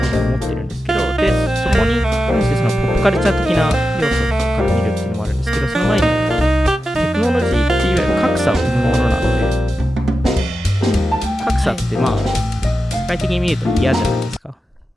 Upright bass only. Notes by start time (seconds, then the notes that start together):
Already playing: C2
0.13 A#1
0.42 C2
0.71 C2
1.26 A#1
1.66 C2
1.75 G1
1.85 C2
2.41 A#1
2.96 C2
3.43 E2
3.53 A#1
4.00 muted upright bass stroke
4.10 C2
4.68 F2
5.25 C2
5.71 muted upright bass stroke
5.81 A#1
6.38 C2
6.66 C3
6.94 F2
7.51 C2
8.08 F2
8.54 E2
8.65 C2
9.11 D#2
9.23 A#1
9.78 C2
10.36 F2
10.65 G2
10.94 D#2
11.22 D2
11.49 C2
11.68 muted upright bass stroke
11.78 A#1
12.06 G1
12.35 A1
12.62 A#1
12.91 F1
13.19 C2
13.47 A#1
13.77 F2
14.04 A#2
14.32 G2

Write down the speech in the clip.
えー思ってるんですけど、で、そこに関してそのポップカルチャー的な要素から見るっていうのもあるんですけど、その前にテクノロジーっていわゆる格差を生むものなので、うん。格差っはい。てまあ、社会的に見ると嫌じゃないですか。